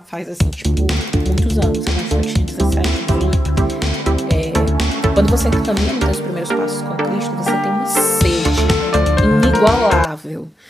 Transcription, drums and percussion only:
0.40 kick, closed hi-hat
0.53 closed hi-hat
0.65 closed hi-hat
0.77 closed hi-hat
0.89 snare, closed hi-hat
1.01 closed hi-hat
1.13 kick, closed hi-hat
1.26 closed hi-hat
1.38 kick, closed hi-hat
1.50 closed hi-hat
1.62 kick, closed hi-hat
1.75 closed hi-hat
1.87 snare, closed hi-hat
1.99 closed hi-hat
2.11 closed hi-hat
2.23 closed hi-hat
2.35 kick, closed hi-hat
2.48 closed hi-hat
2.60 closed hi-hat
2.72 closed hi-hat
2.84 snare, closed hi-hat
2.96 closed hi-hat
3.08 kick, closed hi-hat
3.21 closed hi-hat
3.33 kick, closed hi-hat
3.45 closed hi-hat
3.57 kick, closed hi-hat
3.70 closed hi-hat
3.82 snare, closed hi-hat
3.94 closed hi-hat
4.06 closed hi-hat
4.18 closed hi-hat
4.31 kick, closed hi-hat
4.43 closed hi-hat
4.55 closed hi-hat
4.68 closed hi-hat
4.80 snare, closed hi-hat
4.92 closed hi-hat
5.04 kick, closed hi-hat
5.16 closed hi-hat
5.28 kick, closed hi-hat
5.40 closed hi-hat
5.52 kick, closed hi-hat
5.65 closed hi-hat
5.77 snare, closed hi-hat
5.89 closed hi-hat
6.01 closed hi-hat
6.13 closed hi-hat
8.21 kick, closed hi-hat, crash
8.45 closed hi-hat
8.58 closed hi-hat
8.69 kick, snare, closed hi-hat
8.94 closed hi-hat
9.06 closed hi-hat
9.18 kick, closed hi-hat
9.43 closed hi-hat
9.55 closed hi-hat
9.67 kick, snare, closed hi-hat
9.91 closed hi-hat

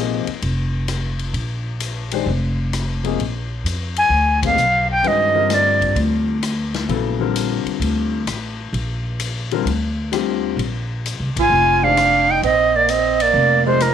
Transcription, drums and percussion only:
0.27 ride
0.42 ride
0.88 cross-stick, hi-hat pedal, ride
1.19 ride
1.34 ride
1.80 hi-hat pedal, ride
2.11 ride
2.73 cross-stick, hi-hat pedal, ride
3.04 ride
3.20 ride
3.66 hi-hat pedal, ride
3.96 ride
4.43 kick, ride
4.58 hi-hat pedal
5.04 ride
5.50 snare, hi-hat pedal, ride
5.82 kick, ride
5.96 ride
6.43 cross-stick, hi-hat pedal, ride
6.74 snare, ride
6.89 ride
7.36 hi-hat pedal, ride
7.67 ride
7.82 ride
8.27 cross-stick, hi-hat pedal, ride
8.74 ride
9.20 hi-hat pedal, ride
9.51 ride
9.67 ride
10.13 cross-stick, hi-hat pedal, ride
10.59 ride
11.06 hi-hat pedal, ride
11.36 kick, ride
11.97 cross-stick, hi-hat pedal, ride
12.43 ride
12.89 hi-hat pedal, ride
13.20 ride
13.80 cross-stick, hi-hat pedal, ride

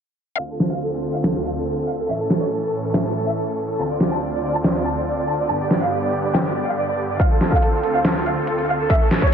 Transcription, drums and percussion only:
0.60 snare
1.24 snare
2.30 snare
2.94 snare
4.00 snare
4.64 snare
5.71 snare
6.35 snare
7.20 kick, closed hi-hat
7.41 snare, closed hi-hat
7.52 kick
7.62 closed hi-hat
7.83 closed hi-hat
8.05 snare, closed hi-hat
8.26 closed hi-hat
8.47 closed hi-hat
8.58 closed hi-hat
8.90 kick, closed hi-hat
9.11 snare, closed hi-hat
9.22 kick

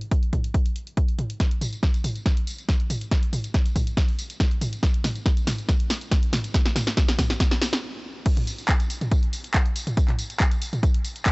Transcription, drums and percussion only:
0.01 closed hi-hat
0.11 kick, closed hi-hat
0.23 closed hi-hat
0.33 kick, closed hi-hat, mid tom
0.44 closed hi-hat
0.54 kick, closed hi-hat
0.66 closed hi-hat
0.76 closed hi-hat
0.87 closed hi-hat
0.97 kick, closed hi-hat
1.08 closed hi-hat
1.19 closed hi-hat, mid tom
1.30 closed hi-hat
1.40 kick, snare, closed hi-hat, tambourine
1.51 closed hi-hat
1.61 mid tom, open hi-hat, tambourine
1.73 closed hi-hat, tambourine
1.83 kick, snare, closed hi-hat, tambourine
1.94 closed hi-hat, tambourine
2.04 mid tom, open hi-hat, tambourine
2.16 closed hi-hat, tambourine
2.26 kick, snare, closed hi-hat, tambourine
2.37 closed hi-hat
2.47 open hi-hat, tambourine
2.58 closed hi-hat, tambourine
2.69 kick, snare, closed hi-hat, tambourine
2.80 closed hi-hat
2.90 mid tom, open hi-hat, tambourine
3.01 closed hi-hat, tambourine
3.11 kick, snare, closed hi-hat, tambourine
3.23 closed hi-hat
3.33 mid tom, open hi-hat, tambourine
3.44 closed hi-hat, tambourine
3.54 kick, snare, closed hi-hat, tambourine
3.66 closed hi-hat, tambourine
3.76 kick, mid tom, open hi-hat, tambourine
3.87 closed hi-hat, tambourine
3.97 kick, snare, closed hi-hat, tambourine
4.08 open hi-hat
4.19 open hi-hat, tambourine
4.30 closed hi-hat, tambourine
4.40 kick, snare, closed hi-hat, tambourine
4.51 closed hi-hat
4.61 mid tom, open hi-hat, tambourine
4.73 closed hi-hat, tambourine
4.83 kick, snare, closed hi-hat, tambourine
4.94 closed hi-hat
5.04 snare, mid tom, open hi-hat, tambourine
5.16 closed hi-hat, tambourine
5.26 kick, snare, closed hi-hat, tambourine
5.37 closed hi-hat, tambourine
5.47 snare, mid tom, open hi-hat, tambourine
5.58 closed hi-hat, tambourine
5.69 kick, snare, closed hi-hat, tambourine
5.80 closed hi-hat
5.90 snare, open hi-hat, tambourine
6.01 closed hi-hat, tambourine
6.11 kick, snare, closed hi-hat, tambourine
6.23 closed hi-hat
6.33 snare, mid tom, open hi-hat, tambourine
6.44 closed hi-hat, tambourine
6.54 kick, snare, closed hi-hat, tambourine
6.66 snare, closed hi-hat, tambourine
6.76 snare, mid tom, open hi-hat, tambourine
6.87 snare, closed hi-hat
6.97 kick, snare, closed hi-hat, tambourine
7.08 snare, closed hi-hat, tambourine
7.19 kick, snare, mid tom, open hi-hat, tambourine
7.30 snare, closed hi-hat, tambourine
7.40 kick, snare, closed hi-hat, tambourine
7.51 snare, open hi-hat
7.61 snare, open hi-hat, tambourine
7.73 snare, closed hi-hat, tambourine
8.26 kick, closed hi-hat, tambourine, crash
8.37 closed hi-hat, mid tom
8.47 open hi-hat, tambourine
8.58 closed hi-hat, tambourine
8.69 kick, clap, closed hi-hat, tambourine
8.80 closed hi-hat, tambourine
8.90 open hi-hat, tambourine
9.01 closed hi-hat, mid tom, tambourine
9.11 kick, closed hi-hat, tambourine
9.23 closed hi-hat
9.33 open hi-hat, tambourine
9.44 closed hi-hat, tambourine
9.54 kick, clap, closed hi-hat, tambourine
9.66 closed hi-hat
9.76 open hi-hat, tambourine
9.87 closed hi-hat, mid tom, tambourine
9.97 kick, closed hi-hat, tambourine
10.08 clap, closed hi-hat, mid tom
10.19 open hi-hat, tambourine
10.30 closed hi-hat, tambourine
10.40 kick, clap, closed hi-hat, tambourine
10.51 closed hi-hat, tambourine
10.62 open hi-hat, tambourine
10.73 closed hi-hat, mid tom, tambourine
10.83 kick, closed hi-hat, tambourine
10.94 closed hi-hat
11.04 open hi-hat, tambourine
11.16 closed hi-hat, tambourine
11.26 kick, clap, closed hi-hat, tambourine

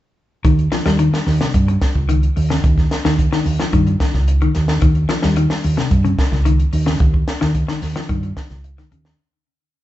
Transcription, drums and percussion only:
0.45 kick, closed hi-hat
0.59 closed hi-hat
0.72 snare, closed hi-hat
0.86 snare, closed hi-hat
0.99 closed hi-hat
1.14 snare, closed hi-hat
1.27 snare, open hi-hat
1.41 snare, closed hi-hat
1.54 kick, closed hi-hat
1.69 closed hi-hat
1.81 kick, snare, closed hi-hat
1.95 kick
2.09 closed hi-hat
2.23 closed hi-hat
2.37 open hi-hat
2.50 snare
2.64 kick, closed hi-hat
2.78 kick, snare
2.91 snare, closed hi-hat
3.05 snare
3.19 kick, closed hi-hat
3.33 snare
3.46 open hi-hat
3.60 snare, closed hi-hat
3.73 kick, closed hi-hat
3.87 closed hi-hat
4.00 kick, snare, closed hi-hat
4.14 kick, snare, closed hi-hat
4.28 closed hi-hat
4.42 closed hi-hat
4.55 snare, closed hi-hat
4.68 snare, closed hi-hat
4.82 kick, closed hi-hat
4.95 closed hi-hat
5.09 snare, closed hi-hat
5.22 snare, closed hi-hat
5.36 closed hi-hat
5.50 snare, closed hi-hat
5.64 open hi-hat
5.78 snare, closed hi-hat
5.91 kick, closed hi-hat
6.05 closed hi-hat
6.18 kick, snare, closed hi-hat
6.32 kick, snare
6.46 closed hi-hat
6.60 closed hi-hat
6.73 open hi-hat
6.87 snare
7.00 kick, closed hi-hat
7.14 kick
7.28 snare, closed hi-hat
7.41 snare
7.55 kick, closed hi-hat
7.68 snare
7.82 snare, open hi-hat
7.96 snare, closed hi-hat
8.09 kick, closed hi-hat
8.23 closed hi-hat
8.37 kick, snare, closed hi-hat
8.51 kick, snare, closed hi-hat
8.64 closed hi-hat
8.78 snare, closed hi-hat
8.92 closed hi-hat
9.05 snare, closed hi-hat

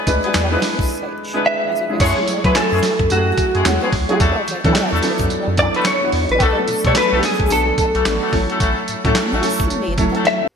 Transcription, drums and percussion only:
0.07 kick, closed hi-hat, tambourine
0.24 closed hi-hat
0.34 snare, clap, closed hi-hat, tambourine
0.62 snare, open hi-hat, tambourine
0.79 kick, closed hi-hat
2.00 kick, closed hi-hat, crash, tambourine
2.28 closed hi-hat, tambourine
2.44 kick, closed hi-hat
2.55 snare, clap, closed hi-hat, tambourine
2.83 snare, open hi-hat, tambourine
2.99 kick, closed hi-hat
3.10 closed hi-hat, tambourine
3.37 kick, closed hi-hat, tambourine
3.55 closed hi-hat
3.65 snare, clap, closed hi-hat, tambourine
3.93 kick, open hi-hat
4.09 closed hi-hat
4.20 kick, closed hi-hat, tambourine
4.48 closed hi-hat, tambourine
4.65 kick, closed hi-hat
4.75 snare, clap, closed hi-hat, tambourine
5.03 open hi-hat, tambourine
5.19 kick, closed hi-hat
5.30 closed hi-hat, tambourine
5.57 kick, closed hi-hat, tambourine
5.74 closed hi-hat
5.85 snare, clap, closed hi-hat, tambourine
6.12 open hi-hat
6.29 closed hi-hat
6.40 kick, closed hi-hat, tambourine
6.68 closed hi-hat, tambourine
6.85 kick, closed hi-hat
6.95 snare, clap, closed hi-hat, tambourine
7.23 snare, open hi-hat, tambourine
7.40 kick, closed hi-hat
7.50 closed hi-hat, tambourine
7.78 kick, closed hi-hat, tambourine
7.95 closed hi-hat
8.05 snare, clap, closed hi-hat, tambourine
8.33 kick, open hi-hat
8.50 closed hi-hat
8.60 kick, closed hi-hat, tambourine
8.88 closed hi-hat, tambourine
9.05 kick, closed hi-hat
9.15 snare, clap, closed hi-hat, tambourine
9.43 open hi-hat, tambourine
9.60 kick, closed hi-hat
9.70 closed hi-hat, tambourine
9.98 kick, closed hi-hat, tambourine
10.15 closed hi-hat
10.25 snare, closed hi-hat

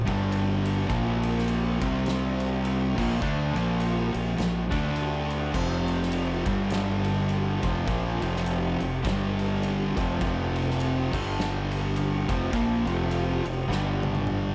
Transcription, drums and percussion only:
0.08 kick, ride
0.32 ride
0.65 ride
0.90 kick, ride
1.23 ride
1.38 snare
1.48 ride
1.82 kick, ride
2.06 snare, ride
2.40 ride
2.65 ride
2.98 kick, crash
3.22 kick
3.56 ride
3.80 ride
4.14 ride
4.38 snare, ride
4.72 kick, ride
4.96 ride
5.30 ride
5.54 kick, crash
5.88 ride
6.03 snare
6.12 ride
6.46 kick, ride
6.70 snare, ride
7.04 ride
7.29 ride
7.63 kick, ride
7.88 kick, ride
8.22 ride
8.36 snare
8.46 ride
8.80 ride
9.05 kick, snare, ride
9.39 ride
9.63 ride
9.97 kick, ride
10.21 kick, ride
10.56 ride
10.70 snare
10.80 ride
11.13 kick, crash
11.40 snare
11.71 ride
11.96 ride
12.29 kick, ride
12.53 kick, ride
12.87 ride
13.11 ride
13.45 ride
13.72 snare
14.03 high tom
14.15 high tom
14.27 mid tom

